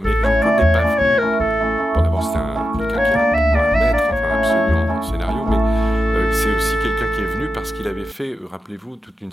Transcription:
<<
  \new Staff \with { instrumentName = "Clarinet" } { \time 7/8 \key a \major \tempo 4 = 155 a'8 cis''8 d''8 cis''8 d''8 cis''8 bes'8 | a'2 r4. | bes'8 cis''8 d''8 e''8 d''8 e''8 d''8 | cis''2~ cis''8 r4 |
a'2.~ a'8~ | a'2.~ a'8 | }
  \new Staff \with { instrumentName = "Hammered dulcimer" } { \time 7/8 \key a \major r8 <a cis' e' a'>8 <a cis' e' a'>8 r8 <a cis' e' a'>8 r8 <a cis' e' a'>8 | r8 <a cis' e' a'>8 <a cis' e' a'>8 r8 <a cis' e' a'>8 r8 <a cis' e' a'>8 | r8 <bes d' g' bes'>8 <bes d' g' bes'>8 r8 <bes d' g' bes'>8 r8 <bes d' g' bes'>8 | r8 <a cis' e' a'>8 <a cis' e' a'>8 r8 <a cis' e' a'>8 r8 <a cis' e' a'>8 |
<a cis' e' a'>2.~ <a cis' e' a'>8~ | <a cis' e' a'>2.~ <a cis' e' a'>8 | }
  \new Staff \with { instrumentName = "Upright bass" } { \clef bass \time 7/8 \key a \major a,,4. e,4 a,,4 | a,,4. e,4 a,,4 | a,,4. d,4 a,,4 | a,,4. e,4 a,,4 |
a,,2.~ a,,8~ | a,,2.~ a,,8 | }
>>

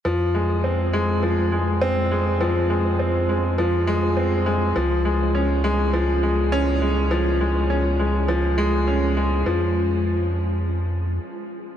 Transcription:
<<
  \new Staff \with { instrumentName = "Upright piano" } { \clef bass \time 4/4 \key f \minor \tempo 4 = 102 f8 aes8 c'8 aes8 f8 aes8 c'8 aes8 | f8 aes8 c'8 aes8 f8 aes8 c'8 aes8 | f8 aes8 des'8 aes8 f8 aes8 des'8 aes8 | f8 aes8 des'8 aes8 f8 aes8 des'8 aes8 |
f8 r2. r8 | }
  \new Staff \with { instrumentName = "Sub bass" } { \clef bass \time 4/4 \key f \minor f,1~ | f,1 | des,1~ | des,1 |
f,2. r4 | }
>>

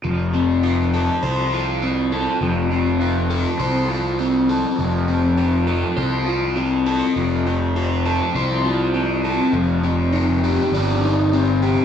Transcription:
<<
  \new Staff \with { instrumentName = "Overdriven electric guitar" } { \time 4/4 \key f \mixolydian \tempo 4 = 101 f8 c'8 f'8 a'8 c''8 f'8 c'8 a'8 | f8 c'8 f'8 a'8 c''8 f'8 c'8 a'8 | f8 c'8 f'8 a'8 c''8 f'8 c'8 a'8 | f8 c'8 f'8 a'8 c''8 f'8 c'8 a'8 |
f8 c'8 ees'8 g'8 d''8 ees'8 c'8 g'8 | }
  \new Staff \with { instrumentName = "Fingered electric bass" } { \clef bass \time 4/4 \key f \mixolydian f,,2 c,2 | f,,2 c,2 | f,,2 c,2 | f,,2 c,2 |
f,,2 g,,2 | }
>>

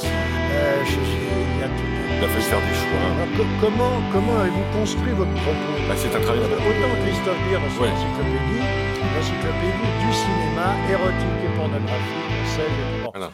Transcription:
<<
  \new Staff \with { instrumentName = "Ambient pad" } { \time 4/4 \key e \minor \tempo 4 = 74 << { <d'' g''>1 | <fis'' b''>1 | e''1 | g''1 | } \\ { e'1 | g1~ | g1 | a'1 | } >> }
  \new Staff \with { instrumentName = "Felt piano" } { \time 4/4 \key e \minor e''4 r8 d''4 d''8 e''8 e''8~ | e''8 fis''8 fis''8 d''4 r4 a'8 | e''4 r8 d''4 d''8 e''8 e''8~ | e''8 g''8 g''8 e''4 r4 b'8 | }
  \new Staff \with { instrumentName = "Cello" } { \time 4/4 \key e \minor e'4 g'4 g'2 | b4 d'4 r2 | e'8 e'4 a'8 g'4 fis'8 e'8 | a'4 g'4 r2 | }
  \new Staff \with { instrumentName = "Clean electric guitar" } { \time 4/4 \key e \minor e,8 g8 d'8 g8 b8 e'8 b8 d'8 | g8 g8 b8 g8 d'8 fis'8 d'8 b8 | g8 g8 c'8 g8 e'4 e'8 c'8 | a,8 g8 c'8 g8 e'8 g'8 e'8 c'8 | }
  \new Staff \with { instrumentName = "Distorted electric guitar" } { \clef bass \time 4/4 \key e \minor <e, b, e>2~ <e, b, e>8 <e, b, e>8 <e, b, e>4 | <g, d g>2~ <g, d g>8 <g, d g>8 <g, d g>4 | <c g c'>2~ <c g c'>8 <c g c'>8 <c g c'>4 | <a, e a>2~ <a, e a>8 <a, e a>8 <a, e a>4 | }
  \new Staff \with { instrumentName = "Picked electric bass" } { \clef bass \time 4/4 \key e \minor e,,4 e,,8 e,,8 b,,8 e,,8 e,,8 e,,8 | g,,8 g,,8 g,,8 g,,8 e,4 g,,8 g,,8 | g,,4 g,,8 g,,8 d,8 g,,8 g,,8 g,,8 | a,,8 a,,8 a,,8 a,,8 g,4 a,,8 a,,8 | }
>>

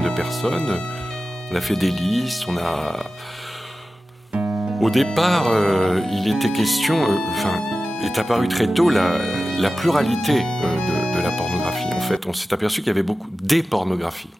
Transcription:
<<
  \new Staff \with { instrumentName = "Violin" } { \time 4/4 \key b \mixolydian \tempo 4 = 59 e''4 dis''2~ dis''8 r8 | r8 e''4 fis''8 gis''16 b''16 a''4 gis''8 | r8 dis''4 e''16 gis''16 fis''8 gis''4 fis''8 | }
  \new Staff \with { instrumentName = "Nylon-string guitar" } { \time 4/4 \key b \mixolydian <b, b dis'>1 | \tuplet 3/2 { gis,8 b8 dis'8 dis8 dis'8 b8 cis8 b8 e'8 gis8 e'8 b8 } | \tuplet 3/2 { fis,8 a8 cis'8 cis8 cis'8 a8 b,8 fis8 dis'8 b8 dis'8 fis8 } | }
>>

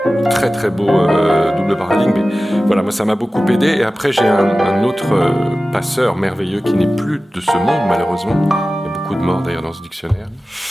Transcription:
<<
  \new Staff \with { instrumentName = "Grand piano" } { \time 4/4 \key ees \major \tempo 4 = 145 des''8 f''8 r4 <f' c'' des'' f''>8 <ees' bes' c'' ees''>8 <f' c'' des'' f''>4~ | <f' c'' des'' f''>8 <ees' bes' c'' ees''>4. r2 | r2 <g' b' d'' g''>8 <f' b' d'' f''>8 <g' b' d'' g''>4~ | <g' b' d'' g''>8 <f' f''>4. r2 |
r2 <bes' f'' g'' bes''>8 <aes' d'' f'' aes''>8 <bes' f'' g'' bes''>4~ | <bes' f'' g'' bes''>8 <d'' g'' bes'' d'''>4. r2 | }
  \new Staff \with { instrumentName = "Grand piano" } { \clef bass \time 4/4 \key ees \major <bes, aes des'>2 <ees g des'>2 | r8 <aes, g c'>4. <aes, g c'>8 r4. | <g, f b>8 r2 <g, f b>8 r4 | <c ees bes>1 |
<bes, aes d'>8 r2. r8 | <ees g d'>2 <c bes e'>8 r4. | }
>>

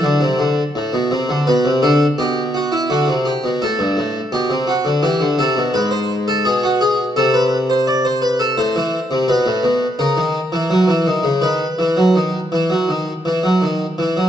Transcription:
<<
  \new Staff \with { instrumentName = "Harpsichord" } { \time 4/4 \key d \dorian \tempo 4 = 84 a'2 b'8 a'8 g'8 fis'16 e'16 | fis'8 g'8 a'4 g'8 fis'8 g'8 a'8 | b'16 c''8 a'16 aes'16 ges'16 aes'8 a'16 b'8 c''16 d''16 c''16 b'16 a'16 | \key b \phrygian c''4 b'4 ais'2 |
b'2.~ b'8 r8 | }
  \new Staff \with { instrumentName = "Harpsichord" } { \clef bass \time 4/4 \key d \dorian d16 c16 d8 a,16 b,16 c16 d16 b,16 c16 d8 b,4 | d16 c8 b,16 a,16 g,16 a,8 b,16 c8 d16 e16 d16 c16 b,16 | aes,4 b,4 c2 | \key b \phrygian a,16 e8 c16 b,16 a,16 b,8 cis16 dis8 e16 fis16 e16 dis16 cis16 |
dis8 e16 fis16 dis8 e16 fis16 dis8 e16 fis16 dis8 e16 fis16 | }
>>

